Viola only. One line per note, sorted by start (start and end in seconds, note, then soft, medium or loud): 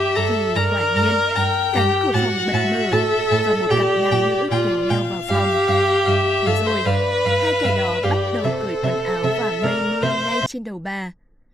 0.00 0.17 G4 medium
0.16 0.58 A4 medium
0.56 1.74 A#4 medium
1.75 2.16 G4 medium
2.14 2.94 F#4 medium
2.93 3.72 A4 loud
3.70 4.50 G4 medium
4.50 4.89 F4 medium
5.29 6.48 G4 medium
6.47 6.68 A4 medium
6.66 6.87 C5 medium
6.85 8.05 B4 medium
8.03 8.43 G4 medium
8.43 9.65 A4 medium
9.63 10.04 A#4 medium
10.02 10.46 C5 medium